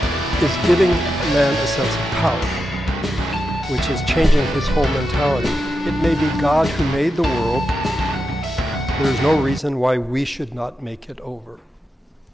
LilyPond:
<<
  \new Staff \with { instrumentName = "Lead electric guitar" } { \time 4/4 \key b \minor \tempo 4 = 100 d''8. e''4 d''16 cis''4 r4 | r4. a''8 fis''16 e''16 fis''16 e''16 d''16 b'16 d''16 b'16 | a'16 fis'16 a'16 fis'16 d'2 r4 | a''4. fis''8 e''16 e''16 fis''8 fis''8 r8 | }
  \new Staff \with { instrumentName = "Distorted electric guitar" } { \clef bass \time 4/4 \key b \minor <e, b, e>2 <a, e a>2 | r1 | r1 | r1 | }
  \new Staff \with { instrumentName = "Overdriven electric guitar" } { \clef bass \time 4/4 \key b \minor <e, b, e>8 <e, b, e>8 <e, b, e>8 <e, b, e>8 <a, e a>8 <a, e a>8 <a, e a>8 <a, e a>8 | <b,, fis,>16 <b,, fis,>16 <b,, fis,>16 <c, g,>16 <b,, fis,>16 <b,, fis,>16 <b,, fis,>16 <b,, fis,>8 <d, a,>16 <b,, fis,>16 <e, b,>16 <b,, fis,>16 <eis, c>16 <b,, fis,>16 <b,, fis,>16 | <b,, fis,>16 <b,, fis,>16 <c, g,>16 <b,, fis,>8 r8 <b,, fis,>16 <b,, fis,>16 <eis, c>16 <b,, fis,>8 <b,, fis,>16 <fis, cis>16 r8 | <b,, fis,>16 <b,, fis,>16 <b,, fis,>16 <c, g,>16 <b,, fis,>16 <b,, fis,>16 <b,, fis,>16 <b,, fis,>8 <d, a,>16 <b,, fis,>16 <e, b,>16 <b,, fis,>16 <eis, c>16 <b,, fis,>16 <b,, fis,>16 | }
  \new Staff \with { instrumentName = "Overdriven electric guitar" } { \clef bass \time 4/4 \key b \minor <e, b, e>8 <e, b, e>8 <e, b, e>8 <e, b, e>8 <a, e a>8 <a, e a>8 <a, e a>8 <a, e a>8 | <b,, fis,>16 <b,, fis,>16 <b,, fis,>16 <c, g,>16 <b,, fis,>16 <b,, fis,>16 <b,, fis,>16 <b,, fis,>8 <d, a,>16 <b,, fis,>16 <e, b,>16 <b,, fis,>16 <eis, c>16 <b,, fis,>16 <b,, fis,>16 | <b,, fis,>16 <b,, fis,>16 <c, g,>16 <b,, fis,>8 r8 <b,, fis,>16 <b,, fis,>16 <eis, c>16 <b,, fis,>8 <b,, fis,>16 <fis, cis>16 r8 | <b,, fis,>16 <b,, fis,>16 <b,, fis,>16 <c, g,>16 <b,, fis,>16 <b,, fis,>16 <b,, fis,>16 <b,, fis,>8 <d, a,>16 <b,, fis,>16 <e, b,>16 <b,, fis,>16 <eis, c>16 <b,, fis,>16 <b,, fis,>16 | }
  \new Staff \with { instrumentName = "Picked electric bass" } { \clef bass \time 4/4 \key b \minor e,,8 e,,8 e,,8 e,,8 a,,8 a,,8 a,,8 a,,8 | b,,,16 b,,,16 b,,,16 c,,16 b,,,16 b,,,16 b,,,16 b,,,8 d,,16 b,,,16 e,,16 b,,,16 eis,,16 b,,,16 b,,,16 | b,,,16 b,,,16 c,,16 b,,,8 r8 b,,,16 b,,,16 eis,,16 b,,,8 b,,,16 fis,,16 r8 | b,,,16 b,,,16 b,,,16 c,,16 b,,,16 b,,,16 b,,,16 b,,,8 d,,16 b,,,16 e,,16 b,,,16 eis,,16 b,,,16 b,,,16 | }
  \new DrumStaff \with { instrumentName = "Drums" } \drummode { \time 4/4 <hho bd>8 <hho bd>8 <hho sn>8 <hho bd>8 hho8 hho8 sn8 toml16 tomfh16 | <cymc bd>8. bd16 <hho sn>16 bd8. hho16 bd8 bd16 <hho sn>4 | <hho bd>8 bd8 <hho sn>4 <hho bd>4 <hho sn>16 bd8. | <hho bd>8. bd16 <hho sn>16 bd8. hho16 bd8 bd16 <hho sn>4 | }
>>